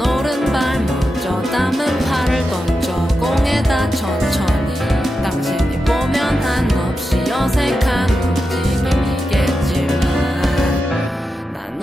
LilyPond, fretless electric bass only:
\new Staff \with { instrumentName = "Fretless electric bass" } { \clef bass \time 4/4 \key cis \phrygian \tempo 4 = 108 cis,8 r16 cis,16 r16 cis,16 cis8 r16 gis,16 r16 fis,16 r8 dis,8 | e,8 r16 e,16 r16 e,16 e8 r16 a,16 r16 gis,16 r8 bis,,8 | cis,8 r16 cis,16 r16 cis,16 cis8 fis,,16 e,,16 r16 fis,,16 r16 g,,16 r16 a,,16 | b,,8 r16 b,,16 r16 b,,16 b,8 r16 fis,16 r16 eis,16 r8 bis,,8 |
cis,8 r16 cis,16 r16 cis,16 cis8 cis,8 r16 cis,16 cis,8 r8 | }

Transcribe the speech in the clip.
오른발 먼저 담은 팔을 던져 공에다 천천히. 당신이 보면 한없이 어색한 움직임이겠지만 난